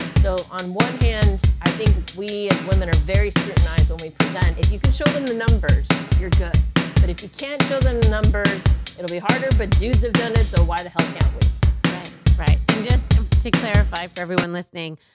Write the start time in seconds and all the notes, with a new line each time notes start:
0.16 kick, closed hi-hat
0.38 closed hi-hat
0.59 closed hi-hat
0.80 snare, closed hi-hat
1.01 kick, closed hi-hat
1.22 kick, closed hi-hat
1.44 kick, closed hi-hat
1.66 snare, closed hi-hat
1.86 kick, closed hi-hat
2.08 closed hi-hat
2.28 closed hi-hat
2.50 snare, closed hi-hat
2.72 kick, closed hi-hat
2.93 kick, closed hi-hat
3.14 kick, closed hi-hat
3.36 snare, closed hi-hat
3.57 kick, open hi-hat
3.78 kick, closed hi-hat
3.99 closed hi-hat
4.20 snare, closed hi-hat
4.42 kick, closed hi-hat
4.63 kick, closed hi-hat
4.84 kick, closed hi-hat
5.06 snare, closed hi-hat
5.27 closed hi-hat
5.48 kick, closed hi-hat
5.69 kick, closed hi-hat
5.90 snare, closed hi-hat
6.12 kick, closed hi-hat
6.32 kick, closed hi-hat
6.54 kick, closed hi-hat
6.76 snare, closed hi-hat
6.97 kick, closed hi-hat
7.18 closed hi-hat
7.39 closed hi-hat
7.60 snare, closed hi-hat
7.81 kick, closed hi-hat
8.02 kick, closed hi-hat
8.24 kick, closed hi-hat
8.45 snare, closed hi-hat
8.66 kick, closed hi-hat
8.87 closed hi-hat
9.08 closed hi-hat
9.29 snare, closed hi-hat
9.51 kick, closed hi-hat
9.72 kick, closed hi-hat
9.93 kick, closed hi-hat
10.15 snare, closed hi-hat
10.35 kick, open hi-hat
10.56 kick, closed hi-hat
10.77 closed hi-hat
10.99 snare, closed hi-hat
11.21 kick, closed hi-hat
11.42 kick, closed hi-hat
11.63 kick, closed hi-hat
11.84 snare, closed hi-hat
12.05 closed hi-hat
12.26 kick, closed hi-hat
12.47 kick, closed hi-hat
12.69 snare, closed hi-hat
12.90 kick, closed hi-hat
13.11 kick, closed hi-hat
13.32 kick, closed hi-hat
13.53 snare, closed hi-hat
13.74 kick, closed hi-hat
13.96 closed hi-hat
14.16 closed hi-hat
14.38 snare, closed hi-hat